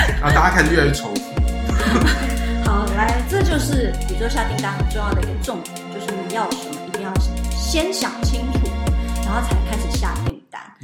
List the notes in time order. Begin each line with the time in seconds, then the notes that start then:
Already playing: F3 C4 A4 F5
0.08 F1, kick, cross-stick, closed hi-hat
0.30 A#1 A#3 A#4 C#5 F5, kick, closed hi-hat
0.52 closed hi-hat
0.59 closed hi-hat
0.66 closed hi-hat
0.73 C2
0.84 A#1
0.94 closed hi-hat
1.16 snare, closed hi-hat
1.37 A#1, kick
1.48 closed hi-hat
1.59 C#2
1.69 C#2, kick
1.80 cross-stick, closed hi-hat
2.01 A#1, kick, closed hi-hat
2.23 closed hi-hat
2.30 closed hi-hat
2.37 closed hi-hat
2.65 A#1, kick, closed hi-hat
2.87 closed hi-hat
2.98 A1
3.09 A#1, kick, snare
3.19 closed hi-hat
3.30 A#2, closed hi-hat
3.41 A#1, kick
3.51 A#2, kick, cross-stick, open hi-hat
3.73 F#1 F#3 C#4 F#5, kick, closed hi-hat
3.94 closed hi-hat
4.01 closed hi-hat
4.09 closed hi-hat
4.37 closed hi-hat
4.48 C#3
4.59 snare, closed hi-hat
4.80 F#1, kick
4.91 closed hi-hat
5.01 C#2
5.12 F#2, kick
5.23 cross-stick, closed hi-hat
5.33 A#1
5.44 F3 C4 A4 F5, closed hi-hat
5.65 closed hi-hat
5.76 closed hi-hat
6.08 cross-stick, closed hi-hat
6.30 closed hi-hat
6.51 snare
6.62 closed hi-hat
6.73 closed hi-hat
6.94 cross-stick, closed hi-hat
7.16 A#1 A#3 A#4 C#5 F5, kick, closed hi-hat
7.37 closed hi-hat
7.44 closed hi-hat
7.51 closed hi-hat
7.58 C2
7.69 A#1
7.80 closed hi-hat
8.01 snare, closed hi-hat
8.23 A#1, kick
8.34 closed hi-hat
8.44 C#2
8.55 C#2, kick
8.65 closed hi-hat
8.87 A#1, kick, closed hi-hat
9.09 closed hi-hat
9.16 closed hi-hat
9.23 closed hi-hat
9.51 A#1, kick, closed hi-hat
9.73 closed hi-hat
9.84 A1
9.94 A#1, kick, snare
10.05 closed hi-hat
10.16 A#2, closed hi-hat
10.26 A#1, kick